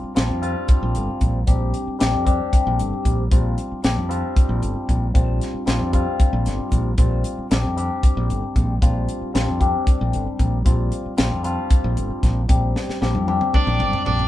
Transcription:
Already playing: G3 C4 D4 F4
0.04 muted fingered electric bass stroke
0.15 A#1 G3 C4 D4 F4, snare, closed hi-hat
0.30 F2
0.41 G3 C4 D4 F4, closed hi-hat
0.68 muted fingered electric bass stroke, kick, closed hi-hat
0.83 A#1
0.95 G1, closed hi-hat
1.10 muted fingered electric bass stroke
1.21 A#1, kick, closed hi-hat
1.47 A#1 G3 C4 D4 G4, kick, closed hi-hat
1.74 closed hi-hat
1.88 muted fingered electric bass stroke
1.99 A#1 G3 C4 D4 G4, snare, closed hi-hat
2.14 F2
2.25 G3 C4 D4 G4, kick, closed hi-hat
2.53 muted fingered electric bass stroke, kick, closed hi-hat
2.67 A#1
2.79 G1, closed hi-hat
2.93 muted fingered electric bass stroke
3.05 A#1, kick, closed hi-hat
3.31 A#1 G3 C4 D4 F4, kick, closed hi-hat
3.58 closed hi-hat
3.72 muted fingered electric bass stroke
3.83 A#1 G3 C4 D4 G4, snare, closed hi-hat
3.98 F2
4.09 G3 C4 D4 F4, closed hi-hat
4.36 muted fingered electric bass stroke, kick, closed hi-hat
4.49 A#1
4.62 G1, closed hi-hat
4.76 muted fingered electric bass stroke
4.89 A#1, kick, closed hi-hat
5.14 A#1 G3 C4 D4 F4, kick, closed hi-hat
5.41 snare, closed hi-hat
5.54 muted fingered electric bass stroke
5.66 A#1 G3 C4 D4 F4, snare, closed hi-hat
5.81 F2
5.92 G3 C4 D4 F4, kick, closed hi-hat
6.20 muted fingered electric bass stroke, kick, closed hi-hat
6.33 A#1
6.46 G1, snare, closed hi-hat
6.59 muted fingered electric bass stroke
6.72 A#1, kick, closed hi-hat
6.98 A#1 G3 C4 D4 F4, kick, closed hi-hat
7.24 closed hi-hat
7.39 muted fingered electric bass stroke
7.50 A#1 G3 C4 D4 G4, snare, closed hi-hat
7.64 F2
7.76 G3 C4 D4 G4, closed hi-hat
8.03 muted fingered electric bass stroke, kick, closed hi-hat
8.17 A#1
8.30 G1, closed hi-hat
8.44 muted fingered electric bass stroke
8.56 A#1, kick, closed hi-hat
8.81 A#1 G3 C4 D4 F4, kick, closed hi-hat
9.09 closed hi-hat
9.22 muted fingered electric bass stroke
9.34 A#1 G3 C4 D4 F4, snare, closed hi-hat
9.48 F2
9.60 G3 C4 D4 G4, kick, closed hi-hat
9.87 muted fingered electric bass stroke, kick, closed hi-hat
10.01 A#1
10.13 G1, closed hi-hat
10.27 muted fingered electric bass stroke
10.39 A#1, kick, closed hi-hat
10.65 A#1 G3 C4 D4 F4, kick, closed hi-hat
10.92 closed hi-hat
11.06 muted fingered electric bass stroke
11.17 A#1 G3 C4 D4 F4, snare, closed hi-hat
11.32 F2
11.43 G3 C4 D4 F4, closed hi-hat
11.70 muted fingered electric bass stroke, kick, closed hi-hat
11.84 A#1
11.97 G1, closed hi-hat
12.10 muted fingered electric bass stroke
12.23 A#1, kick, snare, closed hi-hat
12.48 A#1 G3 C4 D4 G4, kick, closed hi-hat
12.76 snare
12.89 muted fingered electric bass stroke, snare
13.01 A#1 G3 C4 D4 G4, snare
13.15 F2, high tom
13.27 G3 C4 D4 G4, high tom
13.41 mid tom
13.54 D4 D5, muted fingered electric bass stroke, kick, mid tom
13.67 A#1, mid tom
13.80 G1, mid tom
13.93 muted fingered electric bass stroke, floor tom
14.05 A#1 D4 D5, floor tom
14.19 floor tom

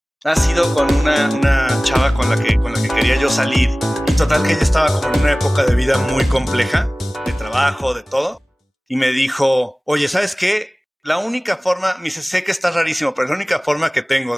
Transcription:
0.36 A1 C#4 E4 G4 B4, kick, closed hi-hat
0.63 A2, open hi-hat
0.77 A1 C#4 E4 G4 B4, closed hi-hat
0.89 A1, kick, snare, closed hi-hat
1.03 C#4 E4 G4 C#5
1.16 A2, open hi-hat
1.31 closed hi-hat
1.43 A1, kick, closed hi-hat
1.69 A2 C#4 E4 G4 B4, open hi-hat
1.84 A1, cross-stick, closed hi-hat
1.95 A1, kick, cross-stick, snare, closed hi-hat
2.21 A2 C#4 E4 G4 B4, open hi-hat
2.37 closed hi-hat
2.49 A1, kick, closed hi-hat
2.75 A2, open hi-hat
2.89 A1 C#4 E4 G4 B4, closed hi-hat
3.01 A1, kick, snare, closed hi-hat
3.15 C#4 E4 G4 C#5, snare
3.28 A2, open hi-hat
3.43 closed hi-hat
3.55 A1, kick, closed hi-hat
3.81 A2 C#4 E4 G4 B4, open hi-hat
3.96 A1, cross-stick, closed hi-hat
4.07 A1, kick, cross-stick, snare, closed hi-hat
4.33 G2 D4 F#4 A4 B4, open hi-hat
4.49 closed hi-hat
4.61 G1, kick, closed hi-hat
4.88 G2, open hi-hat
5.02 G1 D4 F#4 A4 B4, closed hi-hat
5.14 G1, kick, snare, closed hi-hat
5.28 D4 F#4 A4 D5
5.41 G2, open hi-hat
5.55 closed hi-hat
5.67 G1, kick, closed hi-hat
5.94 G2 D4 F#4 A4 B4, open hi-hat
6.09 G1, cross-stick, closed hi-hat
6.20 G1, kick, cross-stick, snare, closed hi-hat
6.46 G2 D4 F#4 A4 B4, open hi-hat
6.62 closed hi-hat
6.74 G1, kick, closed hi-hat
7.00 G2, open hi-hat
7.14 D4 F#4 A4 B4, closed hi-hat
7.26 G1, kick, snare, closed hi-hat
7.40 D4 F#4 A4 D5, snare
7.53 G2, open hi-hat
7.68 closed hi-hat
7.80 G1, kick, closed hi-hat
7.95 cross-stick
8.06 G2 D4 F#4 A4 D5, open hi-hat
8.21 G1, cross-stick, closed hi-hat
8.32 G1, kick, cross-stick, snare, closed hi-hat
8.47 D4 F#4 A4 B4
8.59 G2, open hi-hat
8.74 closed hi-hat

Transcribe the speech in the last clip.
ha sido con una, una chava con la, que, con la que quería yo salir. Y total que ella estaba como en una época de vida muy compleja de trabajo, de todo, y me dijo, oye, ¿sabes qué? La única forma, me dice, sé que está rarísimo, pero la única forma que tengo